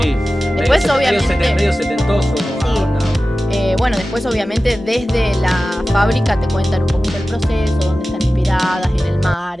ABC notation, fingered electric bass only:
X:1
M:4/4
L:1/16
Q:"Swing 16ths" 1/4=77
K:Ddor
V:1 name="Fingered electric bass" clef=bass
F,,,6 D,,3 z B,,,2 z C,, G,,,2 | A,,,6 z C,, z2 B,,,3 z A,,, A,, | F,,,6 D,,3 z B,,,2 z C,, G,,,2 |]